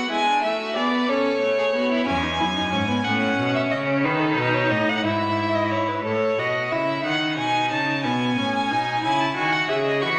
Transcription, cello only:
2.07 2.41 E2 medium
2.40 2.74 F#2 loud
2.72 3.05 G#2 medium
3.05 3.37 A2 medium
3.38 3.71 B2 medium
3.71 4.06 C#3 medium
4.04 4.36 D#3 medium
4.37 4.72 B2 loud
4.70 5.05 A2 medium
5.03 6.03 G#2 medium
6.04 6.35 A2 medium
6.37 6.72 B2 medium
6.70 7.03 C#3 medium
7.04 7.39 D#3 medium
7.37 7.72 B2 medium
7.71 8.05 C#3 medium
8.04 8.36 B2 medium
8.37 8.72 A2 medium
8.70 9.03 B2 medium
9.04 9.35 C#3 medium
9.36 9.68 D#3 medium
9.69 10.04 C#3 medium
10.03 10.19 E3 medium

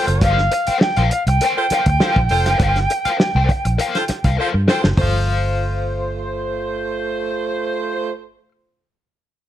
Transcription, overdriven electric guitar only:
0.07 muted overdriven electric guitar stroke soft
0.22 0.37 A#4 medium
0.22 0.38 C5 medium
0.22 0.38 F5 loud
0.52 muted overdriven electric guitar stroke soft
0.67 0.79 A#4 medium
0.67 0.79 C5 medium
0.67 0.78 G5 medium
0.81 muted overdriven electric guitar stroke soft
0.97 1.11 A#4 medium
0.97 1.11 C5 medium
0.97 1.11 F5 medium
1.12 muted overdriven electric guitar stroke soft
1.28 muted overdriven electric guitar stroke soft
1.42 1.57 A#4 medium
1.42 1.57 C5 loud
1.42 1.58 G5 loud
1.58 muted overdriven electric guitar stroke soft
1.72 1.83 A#4 medium
1.72 1.84 C5 medium
1.72 1.84 F5 medium
1.88 muted overdriven electric guitar stroke medium
2.01 2.16 A#4 medium
2.01 2.17 C5 loud
2.01 2.17 F5 loud
2.31 muted overdriven electric guitar stroke soft
2.46 2.58 A#4 medium
2.46 2.57 C5 medium
2.46 2.57 F5 medium
2.61 2.76 A#4 medium
2.61 2.76 C5 medium
2.61 2.77 F5 medium
2.91 muted overdriven electric guitar stroke soft
3.05 3.17 A#4 soft
3.05 3.17 C5 medium
3.05 3.16 F5 medium
3.20 muted overdriven electric guitar stroke soft
3.36 3.49 A#4 medium
3.36 3.49 C5 medium
3.36 3.49 G5 medium
3.50 muted overdriven electric guitar stroke soft
3.65 muted overdriven electric guitar stroke soft
3.78 3.94 A#4 medium
3.78 3.95 C5 medium
3.78 3.95 F5 loud
4.09 muted overdriven electric guitar stroke soft
4.25 4.36 A#4 soft
4.25 4.36 C5 medium
4.25 4.35 F5 medium
4.38 4.54 A#4 medium
4.38 4.54 C5 medium
4.38 4.52 F5 medium
4.54 muted overdriven electric guitar stroke soft
4.68 4.80 A#4 medium
4.68 4.80 C5 medium
4.68 4.81 G5 medium
4.83 muted overdriven electric guitar stroke soft
4.98 8.48 C5 medium
4.98 8.51 F5 medium

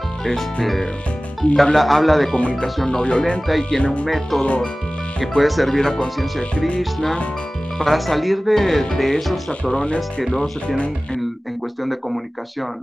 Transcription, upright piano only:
0.38 0.62 C4 medium
0.38 0.62 E4 medium
0.38 0.62 A4 medium
1.06 1.30 B3 medium
1.06 1.30 D4 medium
1.06 1.30 G4 medium
1.74 1.98 A3 medium
1.74 1.98 D4 medium
1.74 1.99 F#4 medium
2.43 2.67 B3 medium
2.43 2.67 E4 medium
2.43 2.67 G4 medium
3.11 3.35 C4 medium
3.11 3.35 E4 medium
3.11 3.35 A4 medium
3.79 4.03 B3 medium
3.79 4.03 D4 medium
3.79 4.04 G4 medium
4.48 4.71 A3 medium
4.48 4.72 D4 medium
4.48 4.72 F#4 medium
5.16 5.40 B3 medium
5.16 5.40 E4 medium
5.16 5.40 G4 medium
5.84 6.08 C4 medium
5.84 6.08 E4 medium
5.84 6.08 A4 medium
6.52 6.76 B3 medium
6.52 6.76 D4 medium
6.52 6.76 G4 medium
7.19 7.44 A3 medium
7.19 7.44 D4 medium
7.19 7.44 F#4 medium
7.88 8.12 B3 medium
7.88 8.13 E4 medium
7.88 8.13 G4 medium
8.57 8.68 C4 loud
8.57 8.68 E4 loud
8.57 8.68 A4 loud
8.74 8.85 C4 medium
8.74 8.85 E4 medium
8.74 8.85 A4 medium
8.91 9.02 D4 medium
8.91 9.02 E4 loud
8.91 9.02 F#4 loud
9.25 9.36 D4 medium
9.25 9.36 E4 medium
9.25 9.37 F#4 medium
9.93 10.17 D4 medium
9.93 10.17 G4 medium
9.93 10.18 B4 medium
10.62 10.86 D4 medium
10.62 10.86 G4 medium
10.62 10.86 B4 medium

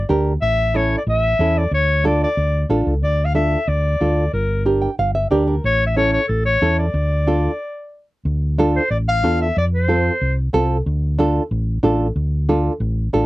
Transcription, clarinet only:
0.42 0.78 E5 loud
0.76 0.97 C#5 medium
0.97 1.02 D5 medium
1.09 1.59 E5 loud
1.57 1.73 D5 medium
1.74 2.04 C#5 medium
2.06 2.21 D5 medium
2.24 2.68 D5 medium
3.04 3.26 D5 loud
3.25 3.35 F5 medium
3.35 3.69 E5 medium
3.68 4.32 D5 medium
4.33 4.64 A#4 medium
5.65 5.85 C#5 loud
5.86 5.96 E5 medium
5.97 6.12 C#5 loud
6.13 6.27 C#5 medium
6.28 6.44 A4 medium
6.45 6.76 C#5 loud
6.79 8.05 D5 medium
8.76 8.90 C5 medium
8.91 8.98 D5 medium
9.08 9.38 F5 loud
9.41 9.56 E5 medium
9.58 9.65 D5 loud
9.74 10.35 C5 medium

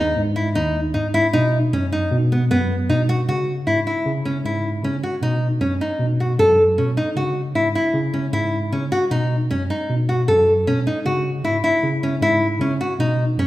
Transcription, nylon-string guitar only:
0.00 0.21 D#4 medium
0.36 0.48 E4 medium
0.55 0.79 D#4 medium
0.94 1.06 D#4 medium
1.14 1.26 E4 medium
1.33 1.57 D#4 medium
1.73 1.85 C#4 medium
1.92 2.16 D#4 medium
2.32 2.44 B3 medium
2.51 2.74 B3 medium
2.90 3.01 D#4 medium
3.09 3.21 F#4 medium
3.29 3.52 F#4 medium
3.67 3.79 E4 medium
3.87 4.10 E4 medium
4.25 4.37 C#4 medium
4.45 4.69 E4 medium
4.84 4.96 C#4 medium
5.03 5.15 F#4 medium
5.23 5.46 D#4 medium
5.61 5.73 C#4 medium
5.81 6.05 D#4 medium
6.20 6.32 F#4 medium
6.39 6.63 A4 medium
6.78 6.90 C#4 medium
6.97 7.09 D#4 medium
7.17 7.40 F#4 medium
7.55 7.67 E4 medium
7.75 7.99 E4 medium
8.14 8.26 C#4 medium
8.33 8.57 E4 medium
8.72 8.84 C#4 medium
8.92 9.04 F#4 medium
9.11 9.35 D#4 medium
9.51 9.62 C#4 medium
9.70 9.94 D#4 medium
10.09 10.21 F#4 medium
10.28 10.52 A4 medium
10.67 10.79 C#4 medium
10.87 10.98 D#4 medium
11.06 11.29 F#4 medium
11.44 11.56 E4 medium
11.64 11.88 E4 medium
12.03 12.15 C#4 medium
12.22 12.46 E4 medium
12.61 12.73 C#4 medium
12.81 12.92 F#4 medium
13.00 13.24 D#4 medium
13.39 13.46 C#4 medium

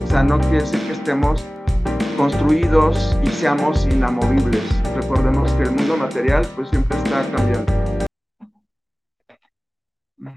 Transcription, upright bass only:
0.10 0.53 C2 loud
1.23 1.35 A#1 medium
1.68 1.96 A#1 medium
2.32 2.47 G1 medium
2.63 3.06 G1 loud
3.76 3.88 F1 medium
4.21 4.49 G1 medium
4.84 5.12 B1 medium
5.16 5.59 C2 loud
6.28 6.41 A#1 medium
6.73 7.01 A#1 medium
7.37 7.52 G1 loud
7.68 8.07 G1 loud

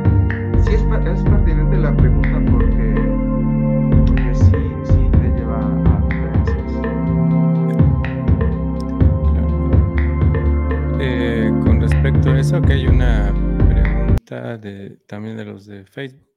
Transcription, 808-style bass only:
0.05 0.52 G2 loud
0.54 1.23 G1 loud
1.26 1.96 F1 loud
1.99 2.45 F1 loud
2.47 3.88 F1 loud
3.92 4.39 F1 loud
4.41 4.87 F2 loud
4.89 5.13 F1 loud
5.13 5.83 C2 loud
5.86 6.32 C2 loud
6.34 7.08 C2 loud
7.07 7.76 C3 loud
7.79 8.26 C3 loud
8.28 8.98 C2 loud
9.01 9.70 D2 loud
9.73 10.19 D2 loud
10.21 11.63 D2 loud
11.66 12.13 D2 loud
12.15 12.61 D3 loud
12.63 12.87 D2 loud
12.88 13.57 G1 loud
13.60 14.06 G1 loud
14.08 14.18 G1 loud

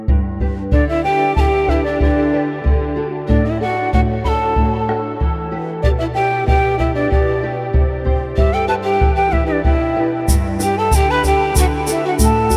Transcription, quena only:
0.72 0.87 D5 medium
0.89 1.03 E5 medium
1.04 1.34 G5 loud
1.36 1.41 A5 medium
1.40 1.71 G5 medium
1.69 1.83 E5 medium
1.84 1.99 D5 medium
2.02 2.46 D5 medium
3.29 3.47 D5 medium
3.46 3.61 E5 medium
3.61 3.90 F#5 medium
3.94 4.01 F#5 loud
4.24 4.30 B5 medium
4.29 4.84 A5 medium
5.82 5.88 D5 medium
5.98 6.04 E5 medium
6.14 6.44 G5 loud
6.47 6.77 G5 loud
6.79 6.94 E5 medium
6.95 7.09 D5 medium
7.12 7.56 D5 medium
8.38 8.55 E5 medium
8.54 8.68 G5 medium
8.69 8.75 A5 medium
8.84 9.15 G5 medium
9.16 9.34 G5 medium
9.32 9.47 E5 medium
9.48 9.63 D5 medium
9.65 10.10 E5 medium
10.61 10.80 G5 medium
10.78 10.97 A5 medium
10.95 11.12 G5 loud
11.11 11.25 B5 loud
11.27 11.55 G5 loud
11.60 11.67 F#5 medium
11.92 12.05 E5 medium
12.08 12.14 F#5 medium
12.24 12.56 A5 medium

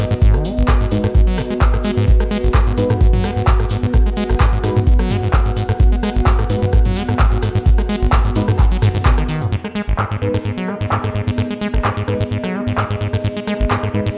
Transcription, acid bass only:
0.11 0.15 G#2 loud
0.22 0.36 G#2 loud
0.34 0.47 D#3 loud
0.45 0.52 G#3 loud
0.58 0.63 G#1 medium
0.68 0.75 G#2 medium
0.81 0.87 G#2 medium
0.92 0.98 G#2 medium
1.04 1.08 G#2 loud
1.15 1.22 G#2 medium
1.27 1.39 F#3 medium
1.38 1.42 G#2 loud
1.50 1.54 G#3 medium
1.61 1.65 B3 medium
1.74 1.77 G#2 medium
1.85 1.91 G#3 loud
1.97 2.06 G#2 loud
2.08 2.12 G#2 loud
2.20 2.24 G#3 medium
2.31 2.38 G#3 loud
2.44 2.49 G#1 medium
2.54 2.61 G#2 medium
2.67 2.73 G#2 medium
2.78 2.84 G#2 medium
2.90 2.94 G#2 loud
3.01 3.08 G#2 medium
3.13 3.26 F#3 medium
3.24 3.31 G#3 loud
3.36 3.42 G#2 medium
3.47 3.54 G#2 medium
3.60 3.66 G#2 medium
3.71 3.77 G#2 medium
3.83 3.87 G#2 loud
3.94 3.98 G#2 medium
4.06 4.10 G#3 medium
4.17 4.24 G#3 loud
4.30 4.35 G#1 medium
4.40 4.47 G#2 medium
4.53 4.59 G#2 medium
4.64 4.70 G#2 medium
4.76 4.80 G#2 loud
4.87 4.94 G#2 medium
4.99 5.12 F#3 medium
5.10 5.17 G#3 loud
5.23 5.29 G#2 medium
5.33 5.40 G#2 medium
5.46 5.52 G#2 medium
5.57 5.63 G#2 medium
5.69 5.73 G#2 loud
5.80 5.84 G#2 loud
5.92 5.96 G#3 medium
6.03 6.10 G#3 loud
6.16 6.22 G#1 medium
6.26 6.33 G#2 medium
6.39 6.45 G#2 medium
6.50 6.56 G#2 medium
6.62 6.66 G#2 loud
6.73 6.80 G#2 medium
6.85 6.98 F#3 medium
6.96 7.03 G#3 loud
7.09 7.15 G#2 medium
7.19 7.26 G#2 medium
7.32 7.38 G#2 medium
7.43 7.50 G#2 medium
7.55 7.59 G#2 loud
7.66 7.70 G#2 loud
7.78 7.82 G#3 medium
7.89 7.96 G#3 loud
8.02 8.08 G#1 medium
8.12 8.19 G#2 medium
8.25 8.31 G#2 medium
8.36 8.43 G#2 medium
8.48 8.52 G#2 loud
8.59 8.66 G#2 medium
8.71 8.77 F#3 medium
8.82 8.89 G#2 loud
8.95 8.98 G#2 loud
9.05 9.12 B2 medium
9.18 9.24 D#3 medium
9.29 9.43 D#3 medium
9.41 9.47 G#2 medium
9.52 9.56 G#2 medium
9.64 9.68 G#3 medium
9.75 9.82 G#3 loud
9.88 9.94 G#1 medium
9.98 10.05 G#2 medium
10.11 10.17 G#2 medium
10.22 10.29 G#2 medium
10.34 10.38 G#2 loud
10.45 10.52 G#2 medium
10.57 10.70 F#3 medium
10.68 10.75 G#3 loud
10.81 10.87 G#2 medium
10.91 10.98 G#2 medium
11.04 11.10 G#2 medium
11.15 11.22 G#2 medium
11.27 11.31 G#2 loud
11.38 11.42 G#2 medium
11.51 11.54 G#3 medium
11.61 11.68 G#3 loud
11.74 11.80 G#1 medium
11.85 11.91 G#2 medium
11.97 12.03 G#2 medium
12.08 12.15 G#2 medium
12.20 12.24 G#2 medium
12.31 12.38 G#2 medium
12.44 12.56 F#3 medium
12.54 12.61 G#3 loud
12.67 12.73 G#2 medium
12.78 12.84 G#2 medium
12.90 12.96 G#2 medium
13.01 13.08 G#2 medium
13.13 13.17 G#2 loud
13.24 13.28 G#2 medium
13.37 13.40 G#3 medium
13.47 13.54 G#3 loud
13.60 13.66 G#1 medium
13.71 13.77 G#2 medium
13.83 13.89 G#2 medium
13.94 14.01 G#2 medium
14.06 14.10 G#2 loud

